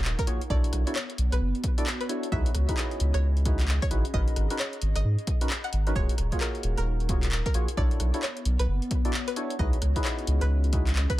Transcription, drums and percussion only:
0.05 clap
0.19 kick, closed hi-hat
0.27 closed hi-hat
0.41 closed hi-hat
0.50 kick
0.64 closed hi-hat
0.73 cross-stick, closed hi-hat
0.87 closed hi-hat
0.96 clap
1.10 closed hi-hat
1.18 closed hi-hat
1.32 cross-stick, closed hi-hat
1.55 closed hi-hat
1.64 kick, closed hi-hat
1.78 closed hi-hat
1.87 clap
2.01 closed hi-hat
2.09 closed hi-hat
2.23 closed hi-hat
2.32 kick
2.46 closed hi-hat
2.55 cross-stick, closed hi-hat
2.69 kick, closed hi-hat
2.77 clap
2.91 closed hi-hat
3.00 closed hi-hat
3.14 cross-stick, closed hi-hat
3.37 closed hi-hat
3.45 kick, closed hi-hat
3.60 clap, closed hi-hat
3.68 clap
3.82 kick, closed hi-hat
3.91 closed hi-hat
4.05 closed hi-hat
4.14 kick
4.28 closed hi-hat
4.36 cross-stick, closed hi-hat
4.50 closed hi-hat
4.59 clap
4.73 closed hi-hat
4.82 closed hi-hat
4.96 cross-stick, closed hi-hat
5.19 closed hi-hat
5.27 kick, closed hi-hat
5.41 closed hi-hat
5.50 clap
5.64 closed hi-hat
5.73 closed hi-hat
5.87 closed hi-hat
5.95 kick
6.09 closed hi-hat
6.18 cross-stick, closed hi-hat
6.32 kick, closed hi-hat
6.41 clap
6.55 closed hi-hat
6.63 closed hi-hat
6.78 cross-stick, closed hi-hat
7.00 closed hi-hat
7.09 kick, closed hi-hat
7.23 clap, closed hi-hat
7.32 clap
7.46 kick, closed hi-hat
7.54 closed hi-hat
7.68 closed hi-hat
7.77 kick
7.91 closed hi-hat
8.00 cross-stick, closed hi-hat
8.14 closed hi-hat
8.23 clap
8.37 closed hi-hat
8.45 closed hi-hat
8.59 cross-stick, closed hi-hat
8.82 closed hi-hat
8.91 kick, closed hi-hat
9.05 closed hi-hat
9.14 clap
9.28 closed hi-hat
9.36 closed hi-hat
9.50 closed hi-hat
9.59 kick
9.73 closed hi-hat
9.82 cross-stick, closed hi-hat
9.96 kick, closed hi-hat
10.05 clap
10.19 closed hi-hat
10.27 closed hi-hat
10.41 cross-stick, closed hi-hat
10.64 closed hi-hat
10.73 kick, closed hi-hat
10.87 clap, closed hi-hat
10.96 clap
11.10 kick, closed hi-hat

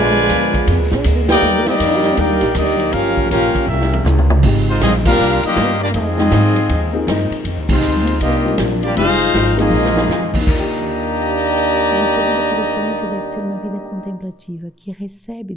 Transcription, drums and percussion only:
0.30 kick, hi-hat pedal, ride
0.54 kick, ride
0.67 kick, ride
0.91 snare
1.04 kick, hi-hat pedal, ride
1.29 snare, ride
1.66 snare, ride
1.80 kick, hi-hat pedal, ride
2.04 snare, ride
2.17 kick, ride
2.41 snare, ride
2.55 kick, hi-hat pedal, ride
2.80 ride
2.93 kick, ride
3.17 kick
3.31 kick, hi-hat pedal, ride
3.55 kick, ride
3.81 snare
3.94 high tom
4.06 hi-hat pedal, mid tom
4.19 mid tom
4.30 mid tom
4.43 kick, crash
4.81 kick, snare, hi-hat pedal, ride
5.05 kick, crash
5.43 ride
5.56 kick, snare, hi-hat pedal, ride
5.94 kick, ride
6.18 snare
6.32 kick, snare, hi-hat pedal, ride
6.56 ride
6.69 kick, ride
7.07 kick, snare, hi-hat pedal, ride
7.32 ride
7.45 kick, ride
7.69 kick, crash
7.82 hi-hat pedal
8.07 ride
8.20 kick, ride
8.58 kick, snare, hi-hat pedal, ride
8.83 ride
8.96 kick, ride
9.34 kick, snare, hi-hat pedal, ride
9.58 snare, ride
9.85 snare
9.97 snare
10.11 snare, hi-hat pedal
10.34 kick, crash
10.47 kick, china

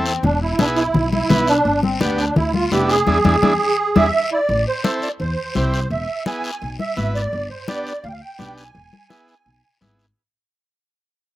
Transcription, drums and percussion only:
0.06 short guiro
0.23 high conga, low conga, long guiro
0.59 high conga, short guiro
0.76 short guiro
0.94 high conga, low conga, long guiro
1.13 high conga
1.30 high conga, low conga, short guiro
1.47 short guiro
1.65 high conga, long guiro
1.83 high conga
2.01 high conga, short guiro
2.18 short guiro
2.36 high conga, low conga, long guiro
2.54 high conga
2.72 high conga, short guiro
2.89 short guiro
3.07 high conga, long guiro
3.25 high conga, long guiro
3.43 high conga, long guiro
3.96 high conga, long guiro
4.49 high conga, long guiro
4.84 high conga, short guiro
5.02 short guiro
5.20 high conga, long guiro
5.55 high conga, short guiro
5.74 short guiro
5.91 high conga, long guiro
6.26 high conga, short guiro
6.44 short guiro
6.62 high conga, long guiro
6.79 high conga
6.97 high conga, short guiro
7.15 short guiro
7.32 high conga, long guiro
7.68 high conga, short guiro
7.87 short guiro
8.04 high conga, long guiro
8.39 high conga, short guiro
8.58 short guiro
8.75 high conga, long guiro
8.93 high conga
9.10 high conga, short guiro
9.28 short guiro
9.46 high conga, long guiro
9.81 high conga, short guiro
9.99 short guiro

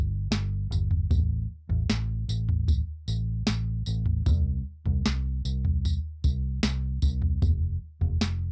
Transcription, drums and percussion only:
0.32 snare, tambourine
0.72 floor tom, tambourine
0.91 floor tom
1.11 kick, floor tom, tambourine
1.70 floor tom
1.90 snare, tambourine
2.29 tambourine
2.49 floor tom
2.68 kick, floor tom, tambourine
3.08 tambourine
3.47 snare, tambourine
3.86 tambourine
4.06 floor tom
4.26 kick, floor tom, tambourine
4.86 floor tom
5.06 snare, tambourine
5.45 tambourine
5.65 floor tom
5.85 floor tom, tambourine
6.24 kick, tambourine
6.63 snare, tambourine
7.02 kick, tambourine
7.22 floor tom
7.42 kick, floor tom, tambourine
8.01 floor tom
8.21 snare, tambourine

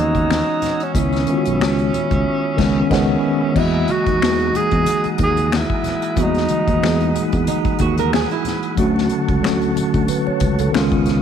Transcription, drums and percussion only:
0.15 kick, closed hi-hat, high conga
0.30 finger snap, snare, muted conga, high conga
0.47 muted conga
0.62 snare, closed hi-hat, low conga
0.80 closed hi-hat
0.95 kick, closed hi-hat
1.12 snare, closed hi-hat, muted conga
1.27 closed hi-hat, high conga
1.45 closed hi-hat
1.60 finger snap, snare, muted conga, high conga
1.78 closed hi-hat, muted conga
1.93 closed hi-hat, low conga
2.11 kick, closed hi-hat, low conga
2.58 kick, snare, crash
2.91 kick, snare, crash
3.56 kick, crash, muted conga
3.74 muted conga
3.88 closed hi-hat, high conga
4.06 kick, closed hi-hat
4.22 finger snap, snare, high conga
4.39 closed hi-hat, muted conga
4.53 closed hi-hat, low conga
4.71 kick, closed hi-hat
4.86 closed hi-hat, muted conga, high conga
5.04 closed hi-hat, muted conga
5.18 kick, closed hi-hat, high conga
5.37 closed hi-hat, high conga
5.52 finger snap, snare, muted conga, high conga
5.70 kick
5.84 snare, closed hi-hat, low conga
6.02 closed hi-hat
6.16 kick, closed hi-hat, muted conga
6.34 snare, closed hi-hat, muted conga
6.48 closed hi-hat, high conga
6.68 kick, closed hi-hat
6.83 finger snap, snare, muted conga, high conga
7.00 closed hi-hat, muted conga
7.15 closed hi-hat, low conga
7.32 kick, closed hi-hat
7.47 closed hi-hat, muted conga, high conga
7.65 kick, closed hi-hat, muted conga
7.79 kick, closed hi-hat, high conga
7.98 closed hi-hat, high conga
8.13 finger snap, snare, muted conga, high conga
8.30 closed hi-hat, muted conga
8.45 snare, closed hi-hat, low conga
8.63 closed hi-hat
8.77 kick, closed hi-hat
8.96 snare, muted conga
9.09 closed hi-hat, high conga
9.29 kick, closed hi-hat
9.44 finger snap, snare, high conga
9.62 closed hi-hat
9.76 closed hi-hat, low conga
9.94 kick, closed hi-hat
10.08 closed hi-hat, high conga
10.27 muted conga
10.40 kick, closed hi-hat, high conga
10.59 closed hi-hat, high conga
10.74 finger snap, snare, high conga
10.91 kick, closed hi-hat, muted conga
11.06 snare, closed hi-hat, low conga

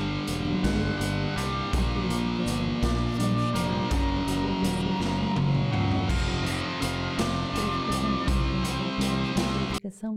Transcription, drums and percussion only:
0.27 closed hi-hat
0.64 kick, snare, closed hi-hat
1.01 closed hi-hat
1.38 closed hi-hat
1.73 kick, closed hi-hat
2.10 closed hi-hat
2.48 closed hi-hat
2.83 kick, snare, closed hi-hat
3.20 closed hi-hat
3.56 closed hi-hat
3.91 kick, closed hi-hat
4.28 closed hi-hat
4.64 closed hi-hat
5.00 snare
5.36 high tom
5.55 mid tom
5.73 mid tom
5.91 floor tom
6.09 kick, crash
6.46 closed hi-hat
6.82 closed hi-hat
7.19 snare, closed hi-hat
7.56 closed hi-hat
7.92 closed hi-hat
8.28 kick, closed hi-hat
8.65 closed hi-hat
9.01 closed hi-hat
9.37 snare, closed hi-hat
9.74 closed hi-hat

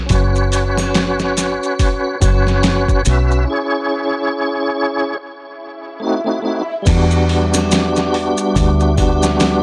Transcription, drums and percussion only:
0.09 kick, open hi-hat, maracas
0.36 maracas
0.52 open hi-hat, maracas
0.77 snare, triangle, maracas
0.94 snare, open hi-hat, maracas
1.19 snare, maracas
1.37 snare, open hi-hat, maracas
1.63 maracas
1.79 kick, open hi-hat, maracas
2.21 kick, open hi-hat, triangle, maracas
2.47 snare, maracas
2.63 snare, open hi-hat, maracas
2.88 kick, maracas
3.05 open hi-hat, maracas
3.31 maracas
6.86 kick, open hi-hat, crash, maracas
7.11 maracas
7.29 open hi-hat
7.54 snare, triangle, maracas
7.71 snare, open hi-hat, maracas
7.96 snare, maracas
8.14 open hi-hat
8.37 maracas
8.56 kick, open hi-hat, maracas
8.80 maracas
8.98 kick, open hi-hat, triangle
9.23 snare, maracas
9.40 snare, open hi-hat, maracas

